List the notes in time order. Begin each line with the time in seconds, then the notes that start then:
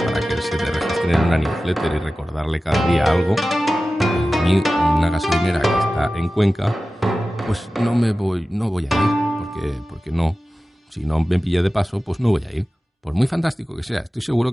0.08 A#3
0.15 A#3
0.22 A#3
0.30 A#3
0.37 A#3
0.44 A#3
0.51 A#3
0.59 A#3
0.66 A#3
0.74 A#3
0.81 A#3, frame drum
0.89 A#3
0.96 A#3
1.14 frame drum
1.45 frame drum
1.76 frame drum
2.72 C4, frame drum
3.06 A#3
3.37 D4
3.42 C4
3.51 D4
3.67 D#4, frame drum
4.00 F4, frame drum
4.32 D#4, frame drum
4.65 D4, frame drum
5.24 G4
5.32 F4
5.64 G4, frame drum
6.67 frame drum
7.02 frame drum
7.39 frame drum
7.76 frame drum
8.91 D4, frame drum